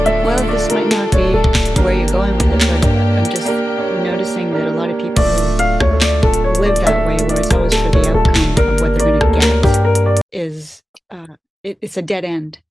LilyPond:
<<
  \new Staff \with { instrumentName = "Upright piano" } { \time 4/4 \key d \minor \tempo 4 = 141 e''4 d''8 bes'8 a'8 cis''8 a'4 | r1 | r1 | d''4 f''8 cis''8 d''8 a'8 cis''8 d''8 |
e''4 d''8 bes'8 a'8 cis''8 a'4 | bes'4 d''8 a'8 bes'8 g'8 bes'8 d''8 | }
  \new Staff \with { instrumentName = "Grand piano" } { \time 4/4 \key d \minor <a d' f' a'>8 r16 <a d' f' a'>8 r16 <a d' f' g'>8. r16 <a d' f' a'>4~ <a d' f' a'>16 r16 | <bes d' g' bes'>4~ <bes d' g' bes'>16 r8 <bes d' g' cis''>8 r16 <bes d' g' bes'>4~ <bes d' g' bes'>16 r16 | <bes d' g' bes'>8 r16 <bes d' g' cis''>8 r16 <bes d' g' bes'>8. r16 <bes d' g' bes'>4~ <bes d' g' bes'>16 r16 | <a d' f' a'>4~ <a d' f' a'>16 r8 <a d' f' a'>8 r16 <a d' f' a'>4~ <a d' f' a'>16 r16 |
<a d' f' a'>8 r16 <a d' f' a'>8 r16 <a d' f' g'>8. r16 <a d' f' a'>4~ <a d' f' a'>16 r16 | <bes d' g' bes'>4~ <bes d' g' bes'>16 r8 <bes d' g' cis''>8 r16 <bes d' g' bes'>4~ <bes d' g' bes'>16 r16 | }
  \new Staff \with { instrumentName = "String section" } { \time 4/4 \key d \minor <d d' f' a'>1 | <bes g'>1~ | <bes g'>1 | r1 |
r1 | r1 | }
  \new Staff \with { instrumentName = "808-style bass" } { \clef bass \time 4/4 \key d \minor d,,4. r4 d,,8 d,,16 d,,16 d,,8 | g,,4 a,,8 d,4 g,4 r8 | r1 | d,,4. d,4 d,,4.~ |
d,,4. d,,4 d,,8 d,,16 d,,16 d,,8 | g,,4 a,,8 d,4 g,4. | }
  \new DrumStaff \with { instrumentName = "Drums" } \drummode { \time 4/4 hh8. hh16 r8 hh8 <hh sn>8 <hh bd>8 r16 bd16 <hc hh bd sn>16 hh16 | <hh bd>8. hh16 r8 <hh bd>8 <hc hh sn>8 <hh bd>8 r8 hh16 hh16 | hh4 r4 r4 r4 | <cymc hh bd>8 hh8 hh8 <bd ss>8 <hc hh sn>8 bd16 hh16 r16 hh8 hh16 |
hh8. hh16 \tuplet 3/2 { hh16 hh16 hh16 <hh bd ss>16 r16 r16 } <hh sn>8 bd16 hh16 r16 bd16 <hc hh bd sn>8 | <hh bd>8 hh8 hh8 <bd ss>8 <hc hh sn>8 bd16 hh16 r16 hh8 hh16 | }
>>